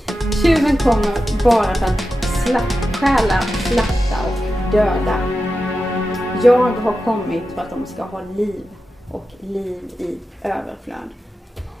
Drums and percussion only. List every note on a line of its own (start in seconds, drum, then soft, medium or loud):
0.08 kick loud
0.08 snare soft
0.08 closed hi-hat medium
0.21 cross-stick soft
0.21 closed hi-hat soft
0.32 open hi-hat loud
0.44 closed hi-hat soft
0.44 mid tom medium
0.56 kick loud
0.56 cross-stick medium
0.56 snare soft
0.56 closed hi-hat medium
0.68 closed hi-hat soft
0.80 cross-stick soft
0.80 open hi-hat loud
0.92 open hi-hat medium
1.03 kick loud
1.03 snare medium
1.03 closed hi-hat medium
1.16 cross-stick medium
1.16 closed hi-hat soft
1.16 mid tom medium
1.27 open hi-hat loud
1.40 cross-stick soft
1.40 closed hi-hat soft
1.51 kick loud
1.51 snare medium
1.51 closed hi-hat medium
1.63 closed hi-hat soft
1.75 cross-stick medium
1.75 open hi-hat loud
1.87 closed hi-hat soft
1.87 mid tom medium
1.99 kick loud
1.99 snare medium
1.99 closed hi-hat medium
2.11 closed hi-hat soft
2.23 snare medium
2.23 open hi-hat loud
2.35 closed hi-hat soft
2.46 kick loud
2.46 snare medium
2.46 closed hi-hat medium
2.59 closed hi-hat soft
2.59 mid tom medium
2.70 snare medium
2.70 open hi-hat loud
2.82 closed hi-hat soft
2.94 kick loud
2.94 snare medium
2.94 closed hi-hat medium
3.06 snare medium
3.06 closed hi-hat soft
3.18 snare loud
3.18 open hi-hat loud
3.30 snare medium
3.30 closed hi-hat soft
3.30 mid tom medium
3.42 kick loud
3.42 snare loud
3.42 closed hi-hat medium
3.48 snare medium
3.54 snare medium
3.54 closed hi-hat soft
3.60 snare medium
3.65 snare loud
3.65 open hi-hat loud
3.72 snare loud
3.78 snare loud
3.78 open hi-hat medium
3.83 snare loud
3.89 kick loud
3.89 crash medium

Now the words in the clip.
Tjuven kommer bara för att slak stjäla, slakta och döda. Jag har kommit för att de ska ha liv och liv i överflöd.